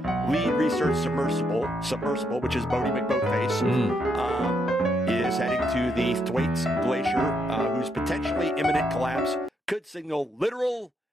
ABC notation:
X:1
M:4/4
L:1/8
Q:"Swing" 1/4=152
K:Alyd
V:1 name="Grand piano"
f =d B F G4 | z4 z f e c | B A G =G ^G A B ^B | c e f d e3 z |
z e2 f e2 e z | z e2 f e2 e z |]
V:2 name="Grand piano"
B,,,2 [A,B,=D] z E,,2 [E,G,D] z | A,,,2 [G,A,C] z E,,,2 [G,A,C] z | G,,2 [F,G,B,] z C,,2 [^E,B,C] z | F,,2 [F,A,E] z C,,2 [F,A,E] z |
E,,2 [=G,=DE] z [A,,,C,]2 [A,C=G] z | =D,,2 [C=DF] z A,,,2 [CDF] z |]